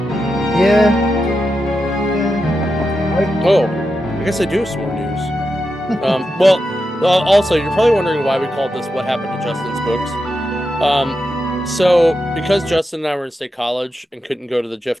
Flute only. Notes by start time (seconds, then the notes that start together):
0.10 G5
1.27 F5
1.65 F5
2.43 D#5
3.63 C#5
4.04 E5
4.85 F#5
6.03 A5
6.40 B5
7.18 A5
8.32 F#5
8.71 G5
9.47 B5
10.25 A5
11.02 B5
11.81 F#5
12.62 E5